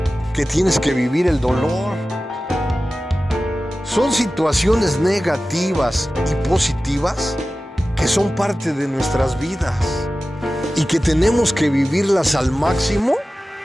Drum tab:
HH |x-x-x-o-x-x-x-x-|x-x-x-oxx-xxx-x-|x-x-x-xxx-xxx-x-|x-x-x-xxx-xxx-o-|
SD |----o--o----o---|----o--o----o---|----o-------o---|----o--o----o---|
BD |o-----oo-----o-o|o-----oo-----o--|o-----oo-----o-o|o-----oo-----o--|